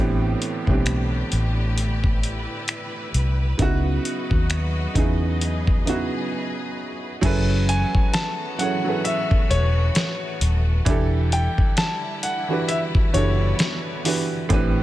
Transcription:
Already playing: A1 A2 D3 E3 B3 C4 D4 F#4 G4 B4
0.00 G4
0.42 closed hi-hat
0.66 B1 A2 E3 B3 C4 D4, kick
0.71 G4
0.86 finger snap, closed hi-hat
1.32 A1, closed hi-hat
1.77 E4, closed hi-hat
2.04 kick
2.23 closed hi-hat
2.68 finger snap, closed hi-hat
3.14 C2, closed hi-hat
3.58 C#2 C#3 F#3 B3 D#4 E4 F#4 D#5, kick, closed hi-hat
3.62 F#4
4.05 closed hi-hat
4.31 D#2, kick
4.50 finger snap, closed hi-hat
4.94 E2 C#3 B3 D#4 E4, kick, closed hi-hat
4.98 G#4
5.41 G#4, closed hi-hat
5.67 kick
5.85 C#3 B3 D#4 E4, closed hi-hat
5.89 F#4
7.21 F#1 E3 F#3 A3 B3 C#4 E4 F#4 G#4 A4, kick, closed hi-hat, crash
7.26 B4
7.69 G#5, closed hi-hat
7.95 muted fingered electric bass stroke, kick
8.13 A5, snare, closed hi-hat
8.58 F#3 C#4 E4 G#4 A4 F#5, closed hi-hat
8.62 C#5
8.84 F#3 C#4 E4 G#4 A4
8.89 B4
9.04 E5, closed hi-hat
9.31 kick
9.50 E1 C#5, closed hi-hat
9.95 snare, closed hi-hat
10.41 D#1, closed hi-hat
10.85 E1 D3 E3 G3 D4 E4 G4, kick, closed hi-hat
10.90 A4
11.32 G5, closed hi-hat
11.58 muted fingered electric bass stroke, kick
11.77 A5, snare, closed hi-hat
12.23 F#5, closed hi-hat
12.48 E3 D4 F#4 G4
12.52 B4
12.68 B3 E5, closed hi-hat
12.95 kick
13.13 F#1 E3 D4 F#4 G4 C#5, closed hi-hat
13.17 A4
13.59 snare, closed hi-hat
14.04 E3 D4 F#4 G4, open hi-hat
14.08 B4
14.49 A1 A2 E3 A3 C4 D4 G4, kick, closed hi-hat
14.53 B4

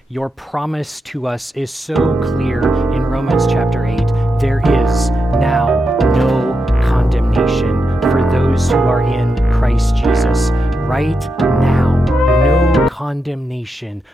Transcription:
1.95 F1 D#3 G#3 A#3 C4 G4
2.62 F1 D#3 A3 C4 D4 G4
3.16 muted upright bass stroke
3.28 A#1 F3 A#3 B3 D4
3.33 G#4
3.98 A1
4.63 A#1 F3 A#3 D4 D#4
4.68 G4
5.33 D2 F4 D5
5.52 F5
5.67 G4 D#5
5.86 F4 D5, muted upright bass stroke
5.99 C2 E3 A#3 C4
6.03 D4 G4
6.68 A#1
7.35 F1 G#3 A#3 C4 D#4 G4
8.02 F1 A3 C4 D4 D#4 G4
8.69 A#1 A#3 B3 D4 F4
8.73 G#4
9.37 A1
10.03 A#1 A#3 D4 D#4 F4
10.08 G4
10.72 G1
11.25 muted upright bass stroke
11.38 F1 G#3 C4 D#4 F4
11.43 G4
12.07 C2 D#4 C5
12.28 G4 D#5
12.41 F4 D5
12.60 D#4 C5
12.74 F1 G#3 A#3 C4 D#4 G4 A#4

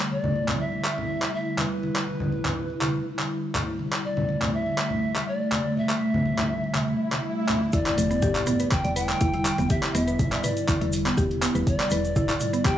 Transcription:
Already playing: D3 G3 E4
0.11 D5, muted conga
0.24 high conga, low conga
0.36 muted conga
0.48 clap, high conga, low conga
0.60 E5
0.72 muted conga
0.85 clap
0.98 muted conga, low conga
1.22 clap, muted conga
1.34 E5
1.58 B4, clap, muted conga, high conga
1.83 muted conga
1.96 clap
2.07 muted conga
2.20 high conga, low conga
2.32 muted conga
2.44 clap, high conga, low conga
2.70 muted conga
2.81 clap, high conga
2.94 muted conga
3.19 clap, muted conga
3.55 clap, muted conga, low conga
3.79 A3, muted conga
3.93 clap
4.05 D5, muted conga
4.17 high conga, low conga
4.29 muted conga
4.41 clap, high conga, low conga
4.54 E5
4.66 muted conga
4.78 clap
4.90 muted conga, low conga
5.15 clap, muted conga
5.28 D5
5.52 clap, muted conga, high conga
5.77 E5, muted conga
5.89 clap
6.01 muted conga
6.14 high conga, low conga
6.26 muted conga
6.38 clap, high conga, low conga
6.64 muted conga
6.75 clap, swell, high conga
6.88 muted conga
7.12 clap, muted conga, high conga
7.49 clap, muted conga, low conga
7.73 D3 G3 E4 D5, kick, closed hi-hat, impact, cabasa
7.86 E4, clap, closed hi-hat
7.98 E1, open hi-hat, cabasa
8.11 B3, closed hi-hat, cabasa
8.22 G4, kick, closed hi-hat, mid tom, cabasa
8.35 B1, clap, closed hi-hat
8.47 B3, mid tom, open hi-hat, cabasa
8.59 B4, closed hi-hat, cabasa
8.71 G5, kick, clap, closed hi-hat, cabasa
8.84 E1 D5, closed hi-hat
8.96 B4 G5, open hi-hat, cabasa
9.09 clap, closed hi-hat, cabasa
9.21 E1 E4, kick, closed hi-hat, cabasa
9.34 E4, closed hi-hat
9.45 clap, open hi-hat, cabasa
9.58 E1 B3, closed hi-hat, cabasa
9.70 G4 E5, kick, closed hi-hat, cabasa
9.83 clap, closed hi-hat
9.95 E1 B3 E5, open hi-hat, cabasa
10.08 B4, closed hi-hat, cabasa
10.19 kick, closed hi-hat, mid tom, cabasa
10.32 B1 D5, clap, closed hi-hat
10.44 B4 D5, mid tom, open hi-hat, cabasa
10.57 closed hi-hat, cabasa
10.68 E4, kick, clap, closed hi-hat, cabasa
10.81 E1 E4, closed hi-hat
10.93 open hi-hat, cabasa
11.06 B3, clap, closed hi-hat, cabasa
11.17 E1 G4, kick, closed hi-hat, cabasa
11.31 closed hi-hat
11.42 B3, clap, open hi-hat, cabasa
11.55 E1 B4, closed hi-hat, cabasa
11.67 D5, kick, closed hi-hat, cabasa
11.80 D5, clap, closed hi-hat
11.90 E1 B4, open hi-hat, cabasa
12.05 closed hi-hat, cabasa
12.16 E4, kick, closed hi-hat, mid tom, cabasa
12.29 B1 E4, clap, closed hi-hat
12.40 mid tom, open hi-hat, cabasa
12.53 B3, closed hi-hat, cabasa
12.65 G4 G5, kick, clap, closed hi-hat, cabasa

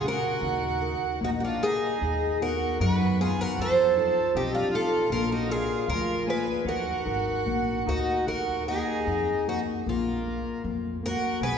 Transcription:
Already playing: C#3
0.04 C#4 A#4 F5
0.08 F#4 A#4
0.41 D#2 D#3
0.82 D#4 F#4 A#4
1.21 A#1 A#3 D#4 F#4
1.38 D#4 F#4
1.43 D4 F4
1.61 D#4 F#4 G#4 A#4
2.01 D#2 D#3
2.41 B3 D#4 F#4 A#4
2.80 F#2 D#3 F#4 A#4
2.92 B4
3.20 B3 D#4 F4 F#4 G#4
3.41 F#4 A#4
3.59 F2 F3 A4 C5
3.97 D#4 F4 A4
4.35 B1 C4 D#4 G4
4.53 D4 F4
4.72 D#4 F4 A4
5.10 A#1 A#3 F4 A#4
5.32 D#4 F#4
5.49 F4 G#4 A#4 D5
5.86 D2 F3 F4 A#4
6.26 A#3 G#4 B4 D5
6.65 D#2 D#3 F#4 A#4
7.05 G#1 D#4 F#4 A#4
7.46 A#1 A#3
7.86 D2 D#4 F#4 A#4
8.26 D#2 D#3 F#4 A#4
8.68 A#3 D#4 G#4
9.07 F2 D#4
9.47 A#3 D#4 F#4
9.86 A#1 A#3 F4
9.91 A#3
10.26 A#3
10.64 F2 A#3
11.03 A#3 A#4
11.07 F#4
11.41 B1 B3 G#4 B4

